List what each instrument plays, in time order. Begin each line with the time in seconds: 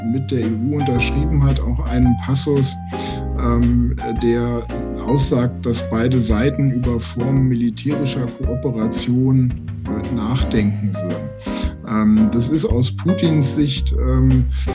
Already playing: upright bass G2, grand piano F5
0.42 snare, hi-hat pedal
0.79 grand piano G5, snare
0.95 upright bass C2, grand piano A#3 C#4 E4 G4, brush sweep, kick
1.49 snare, hi-hat pedal
1.86 grand piano F5, snare
2.02 upright bass F2, grand piano G5, brush sweep, kick
2.55 snare, hi-hat pedal
2.92 grand piano G#3 C4 D#4 G4 G#5, snare
3.09 upright bass C2, brush sweep, kick
3.62 snare, hi-hat pedal
3.99 grand piano G5, muted upright bass stroke, snare
4.16 upright bass A#1, grand piano G#5, brush sweep, kick
4.69 grand piano G#3 C4 D4 F4, snare, hi-hat pedal
5.08 grand piano A#5
5.22 upright bass F2, brush sweep, kick
5.76 grand piano C#5, snare, hi-hat pedal
6.12 snare
6.29 upright bass D#2, grand piano D#5, brush sweep, kick
6.83 upright bass E2, snare, hi-hat pedal
7.19 grand piano G3 A#3 C4 F4, snare
7.36 upright bass A#1, brush sweep, kick
7.90 grand piano G3 A#3 C4 F4 C#5, snare, hi-hat pedal
8.26 muted upright bass stroke, snare
8.43 upright bass D#2, grand piano D#5, brush sweep, kick
8.81 grand piano G3 A#3 C4 F4
8.96 upright bass E2, snare, hi-hat pedal
9.50 upright bass D#2, floor tom
9.68 floor tom
9.85 grand piano G3 C4 C#4 F4, floor tom
10.03 snare, hi-hat pedal
10.39 grand piano G#2 G3 A#3 C4 D4, muted upright bass stroke, kick, crash
10.57 upright bass G#1, brush sweep, kick
10.94 grand piano D#5
11.09 grand piano C5, snare, hi-hat pedal
11.46 grand piano G3 A#3 C4 D#4, muted upright bass stroke, snare
11.63 upright bass D#2, brush sweep, kick
12.16 grand piano G3 A#3 C4 D#4, snare, hi-hat pedal
12.52 muted upright bass stroke, snare
12.70 upright bass G2, brush sweep, kick
13.08 grand piano C#5
13.23 grand piano G3 A#3 C#4 F4 A#4, snare, hi-hat pedal
13.60 muted upright bass stroke
13.77 upright bass C2, brush sweep, kick
14.30 snare, hi-hat pedal
14.66 upright bass F#2, grand piano G#3 C4 D#4 G4, snare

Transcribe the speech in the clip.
mit der EU unterschrieben hat, auch einen Passus, ähm, der aussagt, dass beide Seiten über Formen militärischer Kooperation nachdenken würden. Ähm, das ist aus Putins Sicht ähm,